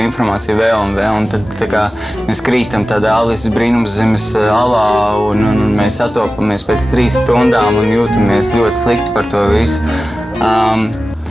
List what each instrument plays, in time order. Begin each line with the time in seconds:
Already playing: oboe F4, clarinet F4, flute section F5
0.30 oboe D4
0.53 oboe A#4
0.78 oboe A4
0.99 french horn section C4, clarinet C4, flute section C5
1.12 oboe G4
1.22 double bass section G1, cello section G2, french horn section B3, clarinet B3, flute section B4
1.44 french horn section E4, clarinet E4, flute section E5
1.68 viola section G3, french horn section D4, clarinet D4, violin section G4 D5, flute section D5
1.91 french horn section E4, clarinet E4, flute section E5
2.14 viola section G3, french horn section F#4, clarinet F#4, violin section G4 D5, flute section F#5
2.36 clarinet E4, french horn section E4, flute section E5
2.60 double bass section B1, cello section B2, french horn section D4, clarinet D4, flute section D5
2.82 french horn section E4, clarinet E4, flute section E5
3.05 viola section G3, clarinet D4, french horn section D4, violin section G4 D5, flute section D5
3.27 clarinet C4, french horn section C4, flute section C5
3.50 viola section G3, clarinet B3, french horn section B3, violin section G4 D5, flute section B4
3.73 clarinet D4, french horn section D4, flute section D5
3.96 double bass section A1, cello section A2, clarinet C4, french horn section C4, flute section C5
4.18 clarinet F#4, french horn section F#4, flute section F#5
4.41 viola section G3, clarinet E4, french horn section E4, violin section C5 E5, flute section E5
4.64 clarinet F#4, french horn section F#4, flute section F#5
4.86 viola section G3, clarinet G4, french horn section G4, violin section C5 E5, flute section G5
5.09 clarinet F#4, french horn section F#4, flute section F#5
5.32 double bass section C2, cello section C3, clarinet E4, french horn section E4, flute section E5
5.54 clarinet F#4, french horn section F#4, flute section F#5
5.78 viola section A3, clarinet E4, french horn section E4, violin section C5 E5, flute section E5
6.00 clarinet D4, french horn section D4, flute section D5
6.23 viola section A3, clarinet C4, french horn section C4, violin section C5 E5, flute section C5
6.68 double bass section C2, cello section C3, clarinet F4, french horn section F4, flute section F5
6.91 french horn section D#4, clarinet D#4, flute section D#5
7.13 viola section C4, violin section C5 G#5, french horn section C5, clarinet C5, flute section C6
7.36 french horn section A#4, clarinet A#4, flute section A#5
7.59 viola section C4, clarinet G#4, french horn section G#4, violin section C5 G#5, flute section G#5
7.83 french horn section A#4, clarinet A#4, flute section A#5
8.04 double bass section A#1, cello section A#2, french horn section G#4, clarinet G#4, flute section G#5
8.28 clarinet F#4, french horn section F#4, flute section F#5
8.50 viola section C#4, clarinet F4, french horn section F4, violin section F5 G#5, flute section F5
8.96 viola section C#4, violin section F5 G#5
9.18 clarinet C#4, french horn section C#4, flute section C#5
9.42 cello section D#2, double bass section D#2, clarinet A#3, french horn section A#3, flute section A#4
9.64 clarinet D#4, french horn section D#4, flute section D#5
9.88 viola section A#3, french horn section C#4, clarinet C#4, flute section C#5, violin section D#5 F#5
10.11 french horn section D#4, clarinet D#4, flute section D#5
10.34 viola section A#3, french horn section F4, clarinet F4, violin section D#5 F#5, flute section F5
10.70 clarinet D#4, french horn section D#4, flute section D#5
10.81 double bass section G#1, cello section G#2, clarinet C#4, french horn section C#4, flute section C#5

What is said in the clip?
informāciju vēl un vēl. Un tad kā, mēs krītam tādā Alises brīnums zemes alā, un, un, un mēs atopamies pēc trīs stundām un jūtamies ļoti slikti par to visu. Um,